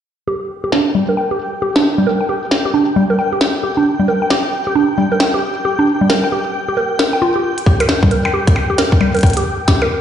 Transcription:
0.27 0.39 G4 medium
0.27 10.01 G5 medium
0.64 0.71 G4 medium
0.72 0.84 D4 medium
0.72 snare loud
0.95 1.02 G3 medium
1.09 1.16 A#4 medium
1.17 1.29 G5 medium
1.31 1.38 G4 medium
1.62 1.74 G4 medium
1.76 1.83 D4 medium
1.76 snare loud
1.98 2.03 G3 medium
2.07 2.19 A#4 medium
2.21 2.28 G5 medium
2.29 2.41 G4 medium
2.51 snare loud
2.65 2.73 G4 medium
2.74 2.86 D4 medium
2.96 3.03 G3 medium
3.10 3.17 A#4 medium
3.19 3.31 G5 medium
3.33 3.40 G4 medium
3.41 snare loud
3.63 3.75 G4 medium
3.77 3.84 D4 medium
4.00 4.04 G3 medium
4.08 4.20 A#4 medium
4.22 4.29 G5 medium
4.30 4.42 G4 medium
4.30 snare loud
4.67 4.74 G4 medium
4.75 4.87 D4 medium
4.98 5.05 G3 medium
5.12 5.19 A#4 medium
5.20 5.32 G5 medium
5.20 snare loud
5.34 5.41 G4 medium
5.65 5.77 G4 medium
5.79 5.86 D4 medium
6.01 6.06 G3 medium
6.10 6.22 A#4 medium
6.10 snare loud
6.24 6.31 G5 medium
6.32 6.44 G4 medium
6.68 6.76 G4 medium
6.77 6.89 A#4 medium
6.99 7.06 A#4 medium
6.99 snare loud
7.13 7.20 G5 medium
7.22 7.29 F4 loud
7.36 7.43 G4 medium
7.58 closed hi-hat medium
7.66 7.78 G4 medium
7.66 kick loud
7.80 7.85 A#4 medium
7.80 closed hi-hat medium
7.80 percussion blips soft
7.89 snare loud
8.03 8.07 G3 medium
8.03 kick loud
8.11 8.23 A#4 medium
8.11 closed hi-hat soft
8.25 8.32 G5 medium
8.25 percussion blips medium
8.34 8.45 G4 medium
8.47 kick loud
8.47 closed hi-hat medium
8.56 percussion blips medium
8.70 8.77 G4 medium
8.78 8.85 A#4 medium
8.78 snare loud
8.78 closed hi-hat medium
8.92 kick loud
9.01 9.08 G3 medium
9.01 percussion blips soft
9.15 9.22 A#4 medium
9.15 closed hi-hat soft
9.17 closed hi-hat soft
9.19 closed hi-hat soft
9.21 closed hi-hat soft
9.23 9.35 G5 medium
9.23 kick loud
9.23 closed hi-hat medium
9.26 closed hi-hat medium
9.30 closed hi-hat medium
9.33 closed hi-hat medium
9.37 9.44 G4 medium
9.37 closed hi-hat medium
9.68 9.80 G4 medium
9.68 kick loud
9.68 snare loud
9.68 closed hi-hat soft
9.82 9.86 A#4 medium
9.82 percussion blips soft

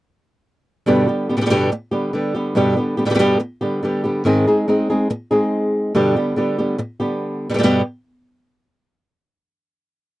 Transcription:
0.86 1.07 G2 medium
0.86 1.07 B2 medium
0.86 1.07 D3 medium
0.86 1.07 G3 medium
0.86 1.07 B3 medium
0.86 1.06 G4 medium
1.07 1.29 D3 soft
1.07 1.28 G3 soft
1.07 1.28 B3 soft
1.07 1.28 G4 soft
1.29 1.36 D3 soft
1.29 1.36 G3 soft
1.29 1.36 B3 medium
1.29 1.37 G4 medium
1.37 1.40 B2 soft
1.37 1.40 D3 medium
1.37 1.40 G3 medium
1.37 1.40 B3 medium
1.37 1.41 G4 medium
1.41 1.45 B2 medium
1.41 1.45 D3 medium
1.41 1.45 G3 medium
1.41 1.45 B3 medium
1.41 1.46 G4 medium
1.46 1.49 B2 medium
1.46 1.49 D3 medium
1.46 1.50 G3 medium
1.46 1.50 B3 medium
1.46 1.50 G4 medium
1.50 1.70 G2 medium
1.50 1.70 B2 medium
1.50 1.70 D3 medium
1.50 1.71 G3 medium
1.50 1.71 B3 medium
1.50 1.71 G4 medium
1.72 muted nylon-string guitar stroke medium
1.91 2.12 D3 soft
1.91 2.13 G3 medium
1.91 2.12 B3 soft
1.91 2.12 G4 medium
2.13 2.33 D3 medium
2.13 2.34 G3 medium
2.13 2.34 B3 medium
2.13 2.33 G4 medium
2.34 2.55 D3 soft
2.34 2.55 G3 soft
2.34 2.55 B3 soft
2.34 2.55 G4 soft
2.55 2.75 G2 medium
2.55 2.76 B2 medium
2.55 2.76 D3 medium
2.55 2.76 G3 medium
2.55 2.76 B3 medium
2.55 2.75 G4 medium
2.77 2.98 D3 soft
2.77 2.97 G3 soft
2.77 2.97 B3 soft
2.77 2.96 G4 medium
2.97 3.05 D3 soft
2.97 3.05 G3 soft
2.97 3.05 B3 medium
2.97 3.05 G4 medium
3.05 3.09 B2 soft
3.05 3.09 D3 soft
3.05 3.10 G3 soft
3.05 3.10 B3 soft
3.05 3.10 G4 medium
3.10 3.13 B2 medium
3.10 3.14 D3 medium
3.10 3.14 G3 medium
3.10 3.14 B3 medium
3.10 3.14 G4 medium
3.14 3.18 B2 medium
3.14 3.18 D3 medium
3.14 3.18 G3 medium
3.14 3.19 B3 medium
3.14 3.19 G4 medium
3.19 3.38 G2 medium
3.19 3.39 B2 medium
3.19 3.39 D3 medium
3.19 3.39 G3 medium
3.19 3.39 B3 medium
3.19 3.39 G4 loud
3.40 muted nylon-string guitar stroke medium
3.61 3.81 D3 soft
3.61 3.82 G3 soft
3.61 3.82 B3 medium
3.61 3.81 G4 medium
3.83 4.03 D3 medium
3.83 4.03 G3 medium
3.83 4.03 B3 medium
3.83 4.03 G4 medium
4.04 4.25 D3 soft
4.04 4.25 G3 soft
4.04 4.24 B3 soft
4.04 4.24 G4 medium
4.25 4.45 G#2 medium
4.25 4.45 D#3 medium
4.25 4.45 G#3 medium
4.25 4.45 C4 medium
4.25 4.46 D#4 medium
4.25 4.46 G#4 medium
4.47 4.67 G#3 soft
4.47 4.67 C4 soft
4.47 4.67 D#4 medium
4.47 4.67 G#4 medium
4.68 4.88 G#3 medium
4.68 4.88 C4 medium
4.68 4.88 D#4 medium
4.68 4.88 G#4 medium
4.90 5.09 G#3 soft
4.90 5.09 C4 soft
4.90 5.09 D#4 medium
4.90 5.09 G#4 medium
5.10 muted nylon-string guitar stroke medium
5.31 5.94 G#3 soft
5.31 5.94 C4 soft
5.31 5.94 D#4 medium
5.31 5.93 G#4 medium
5.95 6.15 G2 medium
5.95 6.15 B2 medium
5.95 6.15 D3 medium
5.95 6.15 G3 medium
5.95 6.15 B3 medium
5.95 6.15 G4 medium
6.16 6.35 D3 soft
6.16 6.36 G3 soft
6.16 6.36 B3 soft
6.16 6.36 G4 medium
6.36 6.57 D3 medium
6.36 6.57 G3 medium
6.36 6.57 B3 medium
6.36 6.57 G4 medium
6.58 6.77 D3 soft
6.58 6.78 G3 soft
6.58 6.78 B3 medium
6.58 6.78 G4 soft
6.78 muted nylon-string guitar stroke medium
7.00 7.48 D3 soft
7.00 7.49 G3 soft
7.00 7.50 B3 medium
7.00 7.50 G4 medium
7.50 7.53 B2 soft
7.50 7.53 D3 medium
7.50 7.53 G3 medium
7.50 7.54 B3 soft
7.50 7.54 G4 medium
7.54 7.57 B2 medium
7.54 7.57 D3 medium
7.54 7.58 G3 medium
7.54 7.58 B3 medium
7.54 7.59 G4 medium
7.59 7.62 B2 medium
7.59 7.62 D3 medium
7.59 7.62 G3 medium
7.59 7.63 B3 medium
7.59 7.63 G4 medium
7.63 7.80 G2 medium
7.63 7.81 B2 medium
7.63 7.81 D3 medium
7.63 7.81 G3 medium
7.63 7.81 B3 medium
7.63 7.81 G4 medium

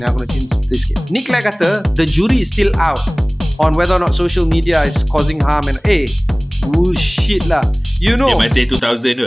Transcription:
0.07 kick loud
0.07 closed hi-hat medium
0.18 0.29 F#1 medium
0.18 closed hi-hat medium
0.29 0.40 F#1 loud
0.29 open hi-hat loud
0.29 mid tom medium
0.41 closed hi-hat medium
0.52 kick loud
0.52 closed hi-hat medium
0.63 0.73 F#1 medium
0.63 closed hi-hat medium
0.74 0.84 F#1 loud
0.74 open hi-hat loud
0.85 0.96 F#1 medium
0.85 closed hi-hat medium
0.96 closed hi-hat medium
0.96 mid tom medium
1.07 closed hi-hat medium
1.18 open hi-hat loud
1.29 open hi-hat medium
1.29 mid tom medium
1.41 closed hi-hat medium
1.52 closed hi-hat medium
1.63 open hi-hat loud
1.63 mid tom medium
1.74 closed hi-hat medium
1.85 kick loud
1.85 closed hi-hat medium
1.96 2.06 F#1 medium
1.96 closed hi-hat medium
2.07 2.18 F#1 loud
2.07 open hi-hat loud
2.18 closed hi-hat medium
2.29 kick loud
2.29 closed hi-hat medium
2.41 2.51 F#1 medium
2.41 closed hi-hat medium
2.52 2.62 F#1 loud
2.52 open hi-hat loud
2.63 2.74 F#1 medium
2.63 closed hi-hat medium
2.74 kick loud
2.74 closed hi-hat medium
2.74 mid tom medium
2.85 2.95 F#1 medium
2.85 closed hi-hat medium
2.96 3.07 F#1 loud
2.96 open hi-hat loud
3.07 closed hi-hat medium
3.07 mid tom medium
3.18 kick loud
3.18 closed hi-hat medium
3.29 3.40 F#1 medium
3.29 closed hi-hat medium
3.40 3.51 F#1 loud
3.40 open hi-hat loud
3.40 mid tom medium
3.51 closed hi-hat medium
3.63 kick loud
3.63 closed hi-hat medium
3.74 3.84 F#1 medium
3.74 closed hi-hat medium
3.85 3.96 F#1 loud
3.85 open hi-hat loud
3.96 closed hi-hat medium
4.07 kick loud
4.07 closed hi-hat medium
4.18 4.29 F#1 medium
4.18 closed hi-hat medium
4.29 4.40 F#1 loud
4.29 open hi-hat loud
4.40 4.51 F#1 medium
4.40 closed hi-hat medium
4.51 kick loud
4.51 closed hi-hat medium
4.51 mid tom medium
4.63 4.73 F#1 medium
4.63 closed hi-hat medium
4.74 4.85 F#1 loud
4.74 open hi-hat loud
4.85 open hi-hat medium
4.85 mid tom medium
4.96 kick loud
4.96 closed hi-hat medium
5.07 5.18 F#1 medium
5.07 closed hi-hat medium
5.18 5.29 F#1 loud
5.18 open hi-hat loud
5.18 mid tom medium
5.29 closed hi-hat medium
5.40 kick loud
5.40 closed hi-hat medium
5.51 5.62 F#1 medium
5.51 closed hi-hat medium
5.63 5.74 F#1 loud
5.63 open hi-hat loud
5.74 closed hi-hat soft
5.85 kick loud
5.85 closed hi-hat medium
5.96 6.06 F#1 medium
5.96 closed hi-hat medium
6.07 6.18 F#1 loud
6.07 open hi-hat loud
6.18 6.29 F#1 medium
6.18 closed hi-hat medium
6.29 kick loud
6.29 closed hi-hat medium
6.29 mid tom medium
6.40 6.51 F#1 medium
6.40 closed hi-hat medium
6.51 6.62 F#1 loud
6.51 open hi-hat loud
6.63 closed hi-hat medium
6.63 mid tom medium
6.74 kick loud
6.74 closed hi-hat medium
6.85 6.95 F#1 medium
6.85 closed hi-hat medium
6.96 7.07 F#1 loud
6.96 open hi-hat loud
6.96 mid tom medium
7.07 closed hi-hat medium
7.18 kick loud
7.18 closed hi-hat medium
7.29 7.40 F#1 medium
7.29 closed hi-hat medium
7.40 7.51 F#1 loud
7.40 open hi-hat loud
7.40 mid tom medium
7.52 closed hi-hat medium
7.63 kick loud
7.63 closed hi-hat medium
7.74 7.84 F#1 medium
7.74 closed hi-hat medium
7.85 7.95 F#1 loud
7.85 open hi-hat loud
7.96 8.07 F#1 medium
7.96 closed hi-hat medium
8.07 kick loud
8.07 closed hi-hat medium
8.07 mid tom medium
8.18 8.28 F#1 medium
8.18 closed hi-hat medium
8.29 8.40 F#1 loud
8.29 open hi-hat loud
8.40 open hi-hat medium
8.40 mid tom medium
8.51 kick loud
8.51 closed hi-hat medium
8.63 8.73 F#1 medium
8.63 closed hi-hat medium
8.74 8.79 F#1 loud
8.74 open hi-hat loud
8.74 mid tom medium

